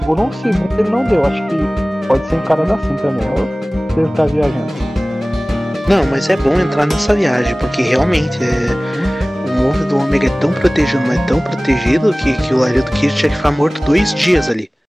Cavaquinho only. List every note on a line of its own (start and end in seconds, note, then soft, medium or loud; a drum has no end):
0.02 0.16 G4 soft
0.02 0.16 B4 soft
0.02 0.15 F5 soft
0.17 0.30 D#4 medium
0.17 0.30 A#4 medium
0.17 0.30 C5 medium
0.17 0.30 D#5 medium
0.31 0.42 A#4 soft
0.31 0.42 C5 soft
0.31 0.43 D#5 soft
0.43 muted cavaquinho stroke soft
0.55 0.83 A#4 medium
0.55 0.82 C5 medium
0.55 0.82 D#5 medium
0.84 0.95 A#4 soft
0.84 0.96 C5 soft
0.84 0.96 D#5 soft
0.96 1.09 D#4 soft
0.96 1.09 A#4 soft
0.96 1.08 C5 medium
0.96 1.06 D#5 soft
1.08 1.23 A#4 medium
1.08 1.22 C5 medium
1.08 1.21 D#5 medium
1.23 1.36 D#4 medium
1.23 1.36 A#4 medium
1.23 1.37 C5 medium
1.23 1.36 D#5 medium
1.37 1.48 A#4 soft
1.37 1.49 C5 soft
1.37 1.49 D#5 soft
1.49 muted cavaquinho stroke soft
1.61 1.89 A#4 medium
1.61 1.89 C5 medium
1.61 1.88 D#5 medium
1.91 2.01 A#4 soft
1.91 2.02 C5 soft
1.91 2.03 D#5 soft
2.02 2.15 D#4 medium
2.02 2.15 A#4 medium
2.02 2.14 C5 medium
2.02 2.13 D#5 medium
2.14 2.29 A#4 soft
2.14 2.28 C5 soft
2.14 2.28 D#5 soft
2.29 2.42 D#4 medium
2.29 2.43 A#4 medium
2.29 2.43 C5 medium
2.29 2.43 D#5 medium
2.44 2.55 A#4 soft
2.44 2.55 C5 soft
2.44 2.55 D#5 soft
2.56 muted cavaquinho stroke soft
2.67 2.96 A#4 soft
2.67 2.95 C5 medium
2.67 2.94 D#5 medium
2.98 3.08 A#4 soft
2.98 3.09 C5 soft
2.98 3.10 D#5 soft
3.09 3.22 D#4 soft
3.09 3.22 A#4 medium
3.09 3.21 C5 medium
3.09 3.19 D#5 soft
3.21 3.36 A#4 medium
3.21 3.35 C5 medium
3.21 3.34 D#5 medium
3.36 3.49 D#4 medium
3.36 3.49 A#4 medium
3.36 3.50 C5 medium
3.36 3.49 D#5 medium
3.51 3.61 A#4 soft
3.51 3.62 C5 soft
3.51 3.62 D#5 soft
3.62 muted cavaquinho stroke soft
3.74 4.02 A#4 soft
3.74 4.02 C5 medium
3.74 4.01 D#5 medium
4.04 4.14 A#4 soft
4.04 4.15 C5 soft
4.04 4.16 D#5 soft
4.15 4.28 D#4 medium
4.15 4.28 A#4 medium
4.15 4.27 C5 medium
4.15 4.25 D#5 medium
4.27 4.42 A#4 soft
4.27 4.41 C5 soft
4.27 4.41 D#5 soft
4.42 4.55 D4 medium
4.42 4.55 G4 medium
4.42 4.55 D5 medium
4.42 4.56 D#5 medium
4.56 4.68 G4 soft
4.56 4.68 D5 medium
4.56 4.68 D#5 medium
4.68 muted cavaquinho stroke soft
4.80 5.08 G4 medium
4.80 5.07 D5 medium
4.80 5.08 D#5 medium
5.09 5.21 G4 soft
5.09 5.22 D5 soft
5.09 5.21 D#5 soft
5.21 5.34 D4 soft
5.21 5.34 G4 medium
5.21 5.32 D5 medium
5.21 5.33 D#5 medium
5.33 5.48 G4 medium
5.33 5.47 D5 medium
5.33 5.48 D#5 medium
5.49 5.62 D4 medium
5.49 5.62 G4 medium
5.49 5.62 D5 medium
5.49 5.62 D#5 medium
5.63 5.74 G4 soft
5.63 5.74 D5 soft
5.63 5.74 D#5 soft
5.74 muted cavaquinho stroke soft
5.86 6.14 G4 medium
5.86 6.13 D5 medium
5.86 6.14 D#5 medium
6.15 6.27 G4 soft
6.15 6.28 D5 medium
6.15 6.27 D#5 soft
6.27 6.40 D4 medium
6.27 6.40 G4 medium
6.27 6.38 D5 medium
6.27 6.39 D#5 medium
6.39 6.54 G4 soft
6.39 6.53 D5 medium
6.55 6.68 D4 medium
6.55 6.68 G#4 medium
6.55 6.68 C5 medium
6.55 6.68 F5 medium
6.69 6.79 G#4 soft
6.69 6.80 C5 soft
6.69 6.80 F5 medium
6.80 muted cavaquinho stroke soft
6.92 7.20 G#4 medium
6.92 7.20 C5 medium
6.92 7.19 F5 medium
7.22 7.33 G#4 soft
7.22 7.33 C5 soft
7.22 7.34 F5 soft
7.33 7.46 D4 soft
7.33 7.46 G#4 medium
7.33 7.45 C5 medium
7.33 7.44 F5 medium
7.45 7.60 G#4 medium
7.45 7.60 C5 medium
7.45 7.59 F5 medium
7.61 7.74 F4 medium
7.61 7.74 B4 medium
7.61 7.74 C#5 medium
7.61 7.74 F5 medium
7.75 7.86 B4 soft
7.75 7.86 C#5 soft
7.75 7.86 F5 medium
7.86 muted cavaquinho stroke soft
7.98 8.27 B4 medium
7.98 8.26 C#5 medium
7.98 8.25 F5 medium
8.28 8.38 B4 soft
8.28 8.39 C#5 soft
8.28 8.40 F5 medium
8.39 8.52 F4 medium
8.39 8.53 B4 medium
8.39 8.51 C#5 medium
8.39 8.50 F5 medium
8.51 8.66 B4 soft
8.51 8.66 C#5 soft
8.51 8.65 F5 soft
8.66 8.79 D#4 medium
8.66 8.80 A#4 medium
8.66 8.80 C5 medium
8.66 8.80 D#5 medium
8.81 8.91 A#4 soft
8.81 8.92 C5 soft
8.81 8.92 D#5 medium
8.92 muted cavaquinho stroke soft
9.04 9.33 A#4 medium
9.04 9.32 C5 medium
9.04 9.31 D#5 medium
9.33 9.45 A#4 soft
9.33 9.46 C5 soft
9.33 9.46 D#5 medium
9.46 9.59 D#4 medium
9.46 9.58 A#4 medium
9.46 9.57 C5 medium
9.46 9.56 D#5 medium
9.57 9.72 A#4 medium
9.57 9.72 C5 medium
9.57 9.71 D#5 medium
9.73 9.86 D#4 medium
9.73 9.86 A#4 medium
9.73 9.86 C5 medium
9.73 9.86 D#5 medium
9.87 9.98 A#4 soft
9.87 9.98 C5 soft
9.87 9.99 D#5 medium
9.98 muted cavaquinho stroke soft
10.11 10.39 A#4 medium
10.11 10.38 C5 medium
10.11 10.38 D#5 medium
10.40 10.50 A#4 soft
10.40 10.51 C5 soft
10.40 10.52 D#5 soft
10.51 10.64 D#4 medium
10.51 10.65 A#4 medium
10.51 10.64 C5 medium
10.51 10.63 D#5 medium
10.64 10.79 A#4 soft
10.64 10.78 C5 soft
10.64 10.78 D#5 soft
10.79 10.92 G#4 medium
10.79 10.92 C#5 medium
10.79 10.93 F5 medium
10.79 10.92 A#5 medium
10.93 11.04 C#5 soft
10.93 11.04 F5 soft
10.93 11.04 A#5 medium
11.04 muted cavaquinho stroke soft
11.17 11.45 C#5 medium
11.17 11.44 F5 medium
11.17 11.44 A#5 medium
11.46 11.57 C#5 soft
11.46 11.58 F5 soft
11.46 11.58 A#5 soft
11.57 11.71 G#4 medium
11.57 11.71 C#5 medium
11.57 11.70 F5 medium
11.57 11.69 A#5 medium
11.70 11.85 C#5 medium
11.70 11.84 F5 medium
11.70 11.84 A#5 medium
11.85 11.98 D#4 medium
11.85 11.98 G4 medium
11.85 11.99 C#5 medium
11.85 11.98 D#5 medium
12.00 12.10 G4 soft
12.00 12.10 C#5 soft
12.00 12.11 D#5 soft
12.11 muted cavaquinho stroke soft
12.23 12.51 G4 medium
12.23 12.51 C#5 medium
12.23 12.50 D#5 medium
12.52 12.63 G4 soft
12.52 12.64 C#5 soft
12.52 12.65 D#5 soft
12.63 12.77 D#4 medium
12.63 12.76 G4 medium
12.63 12.75 C#5 medium
12.63 12.74 D#5 medium
12.75 12.90 G4 soft
12.75 12.90 C#5 soft
12.75 12.89 D#5 soft
12.91 13.04 G#4 medium
12.91 13.04 C5 medium
12.91 13.05 D#5 medium
12.91 13.04 G5 medium
13.05 13.16 C5 soft
13.05 13.16 D#5 soft
13.05 13.17 G5 soft
13.16 muted cavaquinho stroke soft
13.29 13.57 C5 medium
13.29 13.57 D#5 medium
13.29 13.56 G5 medium
13.59 13.69 C5 soft
13.59 13.70 D#5 medium
13.59 13.70 G5 medium
13.70 13.83 G#4 medium
13.70 13.83 C5 medium
13.70 13.82 D#5 medium
13.70 13.80 G5 medium
13.81 13.97 C5 soft
13.81 13.96 D#5 medium
13.81 13.95 G5 medium
13.97 14.10 G#4 medium
13.97 14.10 C5 medium
13.97 14.11 D#5 medium
13.97 14.10 G5 medium
14.11 14.22 C5 soft
14.11 14.23 D#5 soft
14.11 14.23 G5 soft
14.23 muted cavaquinho stroke soft
14.35 14.50 C5 medium
14.35 14.50 D#5 medium
14.35 14.50 G5 medium